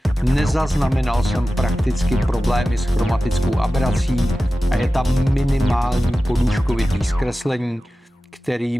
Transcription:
<<
  \new Staff \with { instrumentName = "Ambient pad" } { \clef bass \time 4/4 \key f \minor \tempo 4 = 138 f1~ | f1~ | f1~ | f1 |
r1 | }
  \new Staff \with { instrumentName = "Acid bass" } { \clef bass \time 4/4 \key f \minor f,16 f,16 f,16 aes,16 aes16 aes,16 f,16 f,16 f,16 f,16 f,16 aes,16 aes16 aes,16 f,16 f,16 | f,16 f,16 f,16 aes,16 aes16 aes,16 f,16 f,16 f,16 f,16 f,16 aes,16 aes16 aes,16 f,16 f,16 | f,16 f,16 f,16 aes,16 aes16 aes,16 f,16 f,16 f,16 f,16 f,16 aes,16 aes16 aes,16 f,16 f,16 | f,16 f,16 f,16 aes,16 aes16 aes,16 f,16 f,16 f,16 f,16 f,16 aes,16 aes16 aes,16 f,16 f,16 |
f,8 r2. r8 | }
  \new Staff \with { instrumentName = "Detuned saw bass" } { \clef bass \time 4/4 \key f \minor r8 f,,16 f,,16 r8 ees,,16 r8. f,,16 r8. f,,16 r16 | r8 f,,16 f,,16 r8 ees,,16 r8. f,,16 r8. f,,16 r16 | r8 f,,16 f,,16 r8 ees,,16 r8. f,,16 r8. f,,16 r16 | r8 f,,16 f,,16 r8 ees,,16 r8. f,,16 r8. f,,16 r16 |
f,,8 r2. r8 | }
  \new DrumStaff \with { instrumentName = "Drums" } \drummode { \time 4/4 <hh bd>16 hh16 hho16 hh16 <hh bd>16 hh16 hho16 hh16 <hh bd>16 hh16 hho16 hh16 <hh bd>16 hh16 hho16 hh16 | <hh bd>16 hh16 hho16 hh16 <hh bd>16 hh16 hho16 hh16 <hh bd>16 hh16 hho16 hh16 <hh bd>16 hh16 hho16 hh16 | <hh bd>16 hh16 hho16 hh16 <hh bd>16 hh16 hho16 hh16 <hh bd>16 hh16 hho16 hh16 <hh bd>16 hh16 hho16 hh16 | <hh bd>16 hh16 hho16 hh16 <hh bd>16 hh16 hho16 hh16 <hh bd>16 hh16 hho16 hh16 <hh bd>16 hh16 hho16 hh16 |
bd4 r4 r4 r4 | }
>>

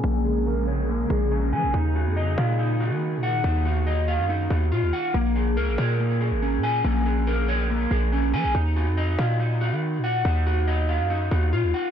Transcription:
<<
  \new Staff \with { instrumentName = "Clean electric guitar" } { \time 4/4 \key bes \minor \tempo 4 = 141 <bes des' aes' aes''>8 aes'8 bes'8 des''8 bes8 aes'8 des'8 aes''8 | ees'8 ges'8 ees''8 f''8 ees'8 ges'4 ges''8 | ees'8 ges'8 ees''8 f''8 ees'8 ges'8 f'8 ges''8 | bes8 aes'8 bes'8 des''8 bes8 aes'8 des'8 aes''8 |
bes8 aes'8 bes'8 des''8 bes8 aes'8 des'8 aes''8 | ees'8 ges'8 ees''8 f''8 ees'8 ges'4 ges''8 | ees'8 ges'8 ees''8 f''8 ees'8 ges'8 f'8 ges''8 | }
  \new Staff \with { instrumentName = "Ambient pad" } { \clef bass \time 4/4 \key bes \minor << { <bes aes'>1~ | <bes aes'>1~ | <bes aes'>1 | r1 |
r1 | r1 | r1 | } \\ { <des aes>1 | ees1~ | ees1 | r1 |
r1 | r1 | r1 | } >> }
  \new Staff \with { instrumentName = "808-style bass" } { \clef bass \time 4/4 \key bes \minor bes,,2~ bes,,8 bes,,4 f16 bes,,16 | ees,8. f,8. bes,4~ bes,16 ees8~ ees32 bes,8~ bes,32 | ees,4.~ ees,16 ges,8. ees,8 bes,16 ees,16 r8 | bes,,4 des,16 bes,,16 bes,4~ bes,16 aes,,8~ aes,,32 bes,8~ bes,32 |
bes,,2~ bes,,8 bes,,4 f16 bes,,16 | ees,8. f,8. bes,4~ bes,16 ees8~ ees32 bes,8~ bes,32 | ees,4.~ ees,16 ges,8. ees,8 bes,16 ees,16 r8 | }
>>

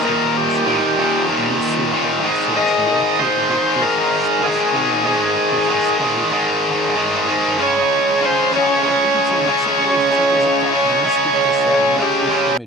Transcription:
<<
  \new Staff \with { instrumentName = "Tonewheel organ" } { \time 4/4 \key aes \major \tempo 4 = 95 bes'8 g'4. r2 | ees''4 c''4 bes'4 aes'4 | aes'4. r2 r8 | des''4 c''8 des''2~ des''8~ |
des''2. g'4 | }
  \new Staff \with { instrumentName = "Distorted electric guitar" } { \clef bass \time 4/4 \key aes \major <ees, bes, ees>4 <ees, bes, ees>8 <ees, bes, ees>8 <ees, bes, ees>4 <ees, bes, ees>8 <aes, ees aes>8 | <aes, ees aes>4 <aes, ees aes>8 <aes, ees aes>8 <aes, ees aes>4 <aes, ees aes>8 <aes, ees aes>8 | <aes, ees aes>4 <aes, ees aes>8 <aes, ees aes>8 <aes, ees aes>4 <aes, ees aes>8 <aes, ees aes>8 | <des aes des'>4 <des aes des'>8 <des aes des'>8 <des aes des'>4 <des aes des'>8 <des aes des'>8 |
<des aes des'>4 <des aes des'>8 <des aes des'>8 <des aes des'>4 <des aes des'>8 <des aes des'>8 | }
>>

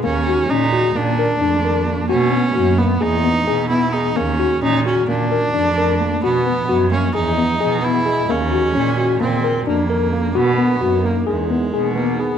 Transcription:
<<
  \new Staff \with { instrumentName = "Ambient pad" } { \time 9/8 \key ees \phrygian \tempo 4. = 87 << { r1 r8 | r1 r8 | r1 r8 | dis''1~ dis''8 |
r1 r8 | dis'1~ dis'8 | } \\ { r1 r8 | r1 r8 | r2 f2~ f8~ | f2 r2 r8 |
r2 bes'2~ bes'8~ | bes'2 r2 r8 | } >> }
  \new Staff \with { instrumentName = "Tine electric piano" } { \time 9/8 \key ees \phrygian bes8 ges'8 des'8 ges'8 bes8 bes'8 d'8 bes'8 bes8 | fis'8 b8 fis'8 ais8 gis'8 b8 gis'8 b8 gis'8 | bes8 ges'8 des'8 ges'8 bes8 bes'8 d'8 bes'8 bes8 | fis'8 b8 fis'8 ais8 gis'8 b8 gis'8 b8 gis'8 |
bes8 ges'8 des'8 ges'8 bes8 bes'8 d'8 bes'8 bes8 | fis'8 b8 fis'8 ais8 gis'8 b8 gis'8 b8 gis'8 | }
  \new Staff \with { instrumentName = "Viola" } { \time 9/8 \key ees \phrygian des'4 ees'4 d'2~ d'8 | des'4. b8 dis'4. e'8 dis'8 | des'4 ees'8 des'8 d'2~ d'8 | b4. des'8 dis'4. e'4 |
des'2 c'4 bes4. | b4. ais8 gis4. bes8 b8 | }
  \new Staff \with { instrumentName = "Cello" } { \clef bass \time 9/8 \key ees \phrygian ees,4 bes,4 bes,4 f,4. | b,4 fis,4 e,4 b,4. | ees,4 bes,4 bes,4 f,4. | b,4 fis,4 e,4 b,4. |
ees,4 bes,4 bes,4 f,4. | b,4 fis,4 e,4 b,4. | }
>>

